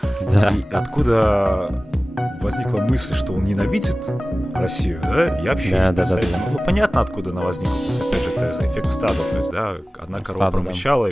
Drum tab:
CC |--------|--------|--------|--------|
SD |--------|--------|--------|--o-----|
BD |o---oo--|o---oo--|o---oo--|o---oo--|

CC |x-------|
SD |--o---o-|
BD |o---oo--|